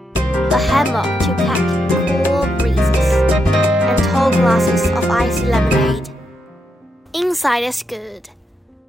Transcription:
0.15 upright bass C2, steel-string acoustic guitar C3 D#3 A#3 C4 G4, cuban tres C5, high bongo, high conga, claves, maracas
0.34 grand piano G3 G4 A#4, high conga, maracas
0.50 steel-string acoustic guitar D#3 A#3 C4 G4, cuban tres D#5, high bongo, high conga, maracas
0.67 upright bass G2, grand piano D#3 D#4 D#5, steel-string acoustic guitar D#3 A#3 C4 G4, cuban tres F5, high conga, maracas
0.85 cuban tres G5, muted steel-string acoustic guitar stroke, high bongo, high conga, claves, maracas
1.03 grand piano G3 G4 A#4, steel-string acoustic guitar A#3 C4 G4, cuban tres G5, high conga, maracas
1.20 upright bass F2, grand piano G3 G4 A#4, high bongo, low bongo, high conga, maracas
1.38 steel-string acoustic guitar D#3 A#3 C4 G4, cuban tres D#5, high conga, maracas
1.55 steel-string acoustic guitar C3 F3 G#3 C4 G4, grand piano F3 F4 F5, cuban tres D5, high bongo, high conga, claves, maracas
1.73 high bongo, high conga, maracas
1.89 steel-string acoustic guitar F3 G#3 C4 G4, grand piano G#3 G#4 C5, cuban tres C5, high bongo, high conga, maracas
2.07 upright bass F2, steel-string acoustic guitar F3 G#3 C4 G4, high bongo, high conga, claves, maracas
2.24 grand piano F3 F4 F5, muted steel-string acoustic guitar stroke, high bongo, high conga, maracas
2.42 upright bass D2, grand piano F3 F4 F5, steel-string acoustic guitar G#3 C4 G4, high bongo, high conga, maracas
2.59 upright bass C2, high bongo, low bongo, high conga, claves, maracas
2.77 grand piano D#3 D#4 D#5, steel-string acoustic guitar F3 G#3 C4 G4, high conga, maracas
2.93 steel-string acoustic guitar C3 D#3 A#3 C4 G4, trumpet G3, cuban tres C5, high bongo, high conga, claves, maracas
3.12 grand piano G3 G4 A#4, high conga, maracas
3.28 steel-string acoustic guitar D#3 A#3 C4 G4, trumpet C4, cuban tres D#5, high bongo, high conga, maracas
3.45 upright bass G2, grand piano D#3 D#4 D#5, steel-string acoustic guitar D#3 A#3 C4 G4, high conga, maracas
3.53 trumpet C4, cuban tres D#5
3.63 muted steel-string acoustic guitar stroke, high bongo, high conga, claves, maracas
3.80 grand piano G3 G4 A#4, steel-string acoustic guitar A#3 C4 G4, high conga, maracas
3.97 upright bass F2, grand piano G3 G4 A#4, trumpet A#3, cuban tres D5, high bongo, low bongo, high conga, maracas
4.14 steel-string acoustic guitar D#3 A#3 C4 G4, trumpet G#3, cuban tres C5, maracas
4.32 steel-string acoustic guitar C3 F3 G#3 C4 G4, grand piano F3 F4 F5, high bongo, high conga, claves, maracas
4.50 high bongo, high conga, maracas
4.66 steel-string acoustic guitar F3 G#3 C4 G4, grand piano G#3 G#4 C5, high bongo, high conga, maracas
4.83 upright bass F2, steel-string acoustic guitar F3 G#3 C4 G4, high bongo, high conga, claves, maracas
5.00 grand piano F3 F4 F5, muted steel-string acoustic guitar stroke, high bongo, high conga, maracas
5.18 upright bass D2, grand piano F3 F4 F5, steel-string acoustic guitar G#3 C4 G4, low bongo, high conga, maracas
5.36 upright bass C2, low bongo, high conga, claves, maracas
5.52 grand piano D#3 D#4 D#5, steel-string acoustic guitar F3 G#3 C4 G4, low bongo, high conga, maracas
5.70 upright bass C2, steel-string acoustic guitar C3 D#3 A#3 C4 G4, grand piano C3 G3 A#3 C4 D#4 G4, low bongo, low conga, claves, maracas

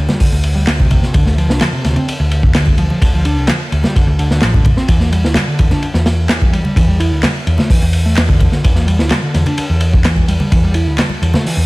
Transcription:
0.08 picked electric bass G3, snare, low conga
0.20 picked electric bass D3, kick, open hi-hat
0.32 picked electric bass D2
0.43 ride
0.55 picked electric bass G3
0.67 picked electric bass D2, snare, clap, ride
0.79 picked electric bass C3, kick, high conga
0.91 kick, ride, low conga
1.03 snare
1.14 picked electric bass D2 D3, kick, ride
1.25 picked electric bass A3, snare
1.37 picked electric bass F3, ride
1.49 picked electric bass C2 D4, snare
1.61 picked electric bass F3, snare, clap, ride, low conga
1.72 picked electric bass C3
1.84 picked electric bass D2, snare, ride
1.96 picked electric bass C4, ride, low conga
2.08 muted picked electric bass stroke, ride
2.20 picked electric bass D2
2.31 ride
2.43 kick
2.55 picked electric bass D2 D3, snare, clap, ride
2.66 kick, high conga
2.78 picked electric bass F3, ride
2.90 picked electric bass F3, low conga
3.02 picked electric bass D2 D3, kick, ride
3.13 picked electric bass F3
3.25 picked electric bass D4, ride
3.37 picked electric bass C2
3.47 picked electric bass F3, snare, clap, ride, low conga
3.72 picked electric bass D2, ride
3.84 picked electric bass G3, snare, low conga
3.95 picked electric bass D3, kick, ride
4.07 picked electric bass D2
4.19 picked electric bass D3, ride
4.31 picked electric bass D3, snare
4.41 picked electric bass A1 F3, snare, clap, ride
4.54 picked electric bass D3, kick, high conga
4.64 kick, ride, low conga
4.77 picked electric bass C4, snare
4.88 picked electric bass E2 E3, kick, ride
5.00 picked electric bass A#3, snare
5.12 picked electric bass G3, ride
5.24 picked electric bass D2 E4, snare
5.34 picked electric bass G3, snare, clap, ride, low conga
5.47 picked electric bass D3
5.59 picked electric bass E2, kick, ride
5.71 picked electric bass D4, snare, low conga
5.82 muted picked electric bass stroke, ride
5.94 picked electric bass E2, snare
6.06 snare, ride
6.29 picked electric bass E2 E3, snare, clap, ride
6.41 kick, high conga
6.53 picked electric bass G3, ride
6.64 picked electric bass G3, low conga
6.76 picked electric bass E2 E3, kick, ride
6.88 picked electric bass G3
7.00 picked electric bass E4, ride
7.12 picked electric bass D2
7.23 picked electric bass G3, snare, clap, ride, low conga
7.47 picked electric bass E2, ride
7.58 picked electric bass A3, snare, low conga
7.70 picked electric bass E3, kick, open hi-hat
7.82 picked electric bass E2
7.93 ride
8.06 picked electric bass A3
8.17 picked electric bass E2, snare, clap, ride
8.29 picked electric bass D3, kick, high conga
8.40 kick, ride, low conga
8.52 snare
8.64 picked electric bass E2 E3, kick, ride
8.75 picked electric bass A#3, snare
8.87 picked electric bass G3, ride
8.99 picked electric bass D2 E4, snare
9.10 picked electric bass G3, snare, clap, ride, low conga
9.23 picked electric bass D3
9.34 picked electric bass E2, snare, ride
9.46 picked electric bass D4, ride, low conga
9.58 muted picked electric bass stroke, ride
9.69 picked electric bass E2
9.81 ride
9.93 kick
10.04 picked electric bass E2 E3, snare, clap, ride
10.16 kick, high conga
10.28 picked electric bass G3, ride
10.40 picked electric bass G3, low conga
10.52 picked electric bass E2 E3, kick, ride
10.63 picked electric bass G3
10.74 picked electric bass E4, ride
10.87 picked electric bass D2
10.98 picked electric bass G3, snare, clap, ride, low conga
11.09 high conga
11.22 picked electric bass E2, ride
11.34 picked electric bass A3, snare, low conga
11.45 picked electric bass E3, open hi-hat
11.57 picked electric bass E2

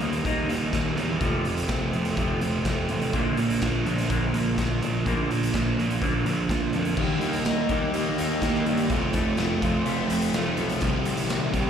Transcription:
0.00 picked electric bass D#2, overdriven electric guitar D#3 G3 A#3 D#4, closed hi-hat
0.13 closed hi-hat
0.24 picked electric bass D#2, overdriven electric guitar D#3 G3 A#3 D#4, kick, closed hi-hat
0.48 picked electric bass D#2, overdriven electric guitar D#3 G3 A#3 D#4, closed hi-hat
0.71 picked electric bass D#2, overdriven electric guitar D#3 G3 A#3 D#4, kick, snare, closed hi-hat
0.96 picked electric bass E2, overdriven electric guitar D#3 G3 A#3 D#4, closed hi-hat
1.21 picked electric bass F1, overdriven electric guitar F2 C3 F3 A3 C4, kick, closed hi-hat
1.45 overdriven electric guitar F2 C3 F3 A3 C4, closed hi-hat
1.57 closed hi-hat
1.68 picked electric bass F1, overdriven electric guitar F2 C3 F3 A3 C4, kick, snare, closed hi-hat
1.93 picked electric bass F1, overdriven electric guitar F2 C3 F3 A3 C4, closed hi-hat
2.05 snare, closed hi-hat
2.16 picked electric bass F1, overdriven electric guitar F2 C3 F3 A3 C4, kick, closed hi-hat
2.40 picked electric bass F1, overdriven electric guitar F2 C3 F3 A3 C4, closed hi-hat
2.65 picked electric bass F1, overdriven electric guitar F2 C3 F3 A3 C4, kick, snare, closed hi-hat
2.89 picked electric bass A1, overdriven electric guitar F2 C3 F3 A3 C4, closed hi-hat
3.02 closed hi-hat
3.13 picked electric bass A#1, overdriven electric guitar A#2 F3 A#3 D4, clean electric guitar D3, kick, closed hi-hat
3.37 picked electric bass A#1, overdriven electric guitar A#2 F3 A#3 D4, clean electric guitar D3, closed hi-hat
3.50 closed hi-hat
3.61 picked electric bass A#1, overdriven electric guitar A#2 F3 A#3 D4, clean electric guitar D3, kick, snare, closed hi-hat
3.86 picked electric bass A#1, overdriven electric guitar A#2 F3 A#3 D4, clean electric guitar D3, closed hi-hat
3.98 snare, closed hi-hat
4.10 picked electric bass A#1, overdriven electric guitar A#2 F3 A#3 D4, clean electric guitar D3, kick, closed hi-hat
4.33 picked electric bass A#1, overdriven electric guitar A#2 F3 A#3 D4, clean electric guitar D3, closed hi-hat
4.57 picked electric bass A#1, overdriven electric guitar A#2 F3 A#3 D4, clean electric guitar D3, kick, snare, closed hi-hat
4.82 picked electric bass A#1, overdriven electric guitar A#2 F3 A#3 D4, clean electric guitar D3, closed hi-hat
5.06 picked electric bass A#1, overdriven electric guitar A#2 F3 A#3 D4, clean electric guitar D3, kick, closed hi-hat
5.30 overdriven electric guitar A#2 F3 A#3 D4, clean electric guitar D3, closed hi-hat
5.43 closed hi-hat
5.54 picked electric bass A#1, overdriven electric guitar A#2 F3 A#3 D4, clean electric guitar D3, kick, snare, closed hi-hat
5.77 picked electric bass A#1, overdriven electric guitar A#2 F3 A#3 D4, clean electric guitar D3, closed hi-hat
5.90 closed hi-hat
6.01 picked electric bass A#1, overdriven electric guitar A#2 F3 A#3 D4, clean electric guitar D3, kick, closed hi-hat
6.25 picked electric bass A#1, overdriven electric guitar A#2 F3 A#3 D4, clean electric guitar D3, closed hi-hat
6.49 picked electric bass A#1, overdriven electric guitar A#2 F3 A#3 D4, clean electric guitar D3, kick, snare, closed hi-hat
6.73 picked electric bass F2, overdriven electric guitar A#2 F3 A#3 D4, clean electric guitar D3, closed hi-hat
6.85 closed hi-hat
6.97 picked electric bass D#2, overdriven electric guitar D#3 A#3 D#4, distorted electric guitar G3, kick, crash
7.01 overdriven electric guitar G4
7.21 picked electric bass D#2, clean electric guitar A#3, closed hi-hat
7.33 closed hi-hat
7.45 picked electric bass D#2, clean electric guitar D#4, snare, closed hi-hat
7.69 picked electric bass D#2, overdriven electric guitar A#3 D#4 G4, kick, closed hi-hat
7.74 overdriven electric guitar D#3
7.93 picked electric bass D#2, distorted electric guitar D#3 G3 A#3, clean electric guitar A#3, closed hi-hat
7.97 distorted electric guitar D#4
8.18 picked electric bass D#2, clean electric guitar D#4, closed hi-hat
8.42 picked electric bass D#2, overdriven electric guitar D#3 A#3 D#4 G4, kick, snare, closed hi-hat
8.55 snare
8.66 picked electric bass G2, clean electric guitar D#3, closed hi-hat
8.77 closed hi-hat
8.89 picked electric bass F1, clean electric guitar F2, overdriven electric guitar F3 A3 C4, kick, closed hi-hat
8.94 overdriven electric guitar F4
9.13 picked electric bass F1, clean electric guitar A3, kick, closed hi-hat
9.37 picked electric bass F1, clean electric guitar C4, snare, closed hi-hat
9.62 picked electric bass F1, overdriven electric guitar F3 A3 C4 F4, kick, closed hi-hat
9.86 picked electric bass F1, distorted electric guitar F3 A3 C4 F4, clean electric guitar A3, closed hi-hat
10.09 picked electric bass F1, clean electric guitar C4, closed hi-hat
10.21 closed hi-hat
10.33 picked electric bass F1, overdriven electric guitar F3 A3 C4, snare, closed hi-hat
10.37 overdriven electric guitar F4
10.57 picked electric bass B1, clean electric guitar F3, closed hi-hat
10.69 closed hi-hat
10.81 picked electric bass C2, overdriven electric guitar C3 D#3 G3 C4 G4, kick, closed hi-hat
11.05 picked electric bass C2, closed hi-hat
11.17 closed hi-hat
11.29 picked electric bass C2, snare, closed hi-hat
11.53 picked electric bass C2, overdriven electric guitar C3 D#3 G3 C4 G4, kick, closed hi-hat

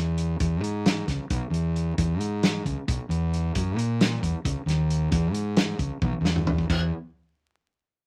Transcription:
Already playing: fingered electric bass E2
0.18 closed hi-hat
0.40 fingered electric bass E2, kick, closed hi-hat
0.61 fingered electric bass G#2, closed hi-hat
0.86 snare, closed hi-hat
1.08 fingered electric bass C#2, kick, snare, closed hi-hat
1.30 fingered electric bass B1, kick, closed hi-hat
1.50 fingered electric bass E2, closed hi-hat
1.76 closed hi-hat
1.98 fingered electric bass E2, kick, closed hi-hat
2.19 fingered electric bass G#2, closed hi-hat
2.43 snare, closed hi-hat
2.65 fingered electric bass C#2, kick, closed hi-hat
2.87 fingered electric bass B1, kick, closed hi-hat
3.09 fingered electric bass E2, closed hi-hat
3.34 closed hi-hat
3.55 fingered electric bass F#2, kick, closed hi-hat
3.76 fingered electric bass A#2, closed hi-hat
4.01 snare, closed hi-hat
4.23 fingered electric bass E2, kick, closed hi-hat
4.44 fingered electric bass C#2, kick, closed hi-hat
4.66 fingered electric bass D#2, snare, closed hi-hat
4.90 closed hi-hat
5.11 fingered electric bass E2, kick, closed hi-hat
5.32 fingered electric bass G#2, closed hi-hat
5.57 snare, closed hi-hat
5.79 fingered electric bass C#2, kick, closed hi-hat
6.02 fingered electric bass B1, kick, high tom
6.21 fingered electric bass E2
6.25 snare
6.36 mid tom
6.47 floor tom
6.58 kick
6.69 fingered electric bass E2, kick, crash

